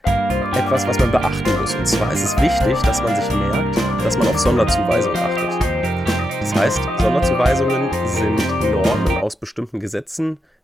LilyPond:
<<
  \new Staff \with { instrumentName = "Clean electric guitar" } { \time 5/4 \key g \phrygian \tempo 4 = 130 f''8 c''16 d''16 g''16 d''16 f''16 bes'16 d''8 bes'8 c''16 d''16 c''16 bes'8 d''16 bes'16 ees''16 | f''8 c''16 d''16 g''16 d''16 f''16 bes'16 d''8 bes'8 c''16 d''16 c''16 bes'8 d''16 bes'16 ees''16 | f''8 c''16 d''16 f''16 c''16 ees''16 aes'16 c''8 bes'8 c''16 d''16 c''16 bes'8 c''16 bes'16 ees''16 | f''8 c''16 d''16 f''16 c''16 ees''16 aes'16 c''8 bes'8 c''16 d''16 c''16 bes'8 c''16 bes'16 ees''16 | }
  \new Staff \with { instrumentName = "Clean electric guitar" } { \time 5/4 \key g \phrygian << { bes8 f'8 bes8 d'16 f'16 bes8 g'16 bes'16 f'8 bes8 bes8 f'8 | bes8 d'8 bes8 d'8 bes8 bes'8 d'8 bes4. | ees'8 g'8 ees'8 g'8 ees'8 g'8 g'8 ees'8 ees'8 g'8 | ees'8 g'8 ees'8 g'8 ees'8 g'8 g'8 ees'8 ees'8 g'8 | } \\ { g,4 g4. d4. g,4 | c4 g4. g,4. d8 ees8 | f4 c'4. c4. f4 | f4 c'4. c4. f4 | } >> }
  \new Staff \with { instrumentName = "Picked electric bass" } { \clef bass \time 5/4 \key g \phrygian g,,16 r16 c,16 r16 g,4 f,,8 g,,8 g,,8 r16 bes,,8. g,16 r16 | c,8 c,16 r16 c,8 r8 c,8 c,8 c,8 bes,,8. ees,16 e,8 | f,16 r16 bes,16 r16 f4 ees,8 f,8 f,8 r16 aes,8. c,16 r16 | f8 f,16 r16 f,8 r8 f,8 f,8 f,8 ees,8. aes,16 f,8 | }
  \new DrumStaff \with { instrumentName = "Drums" } \drummode { \time 5/4 <hh bd>8 hh8 <hh sn>8 hh8 <hh bd sn>8 hh8 <hh sn>8 <hh sn>8 <hh sn>8 hh8 | <hh bd>8 <hh bd>8 <hh bd>8 <hh sn>8 hh8 hh8 <hh sn>8 <hh sn>8 <hh sn>8 <hh bd sn>8 | <hh bd>8 hh8 <hh sn>8 hh8 <hh bd>8 hh8 <hh sn>8 hh8 <hh sn>8 hh8 | <hh bd>8 <hh bd>8 <hh bd>8 hh8 hh8 hh8 <hh sn>8 hh8 <hh sn>8 <hh bd>8 | }
>>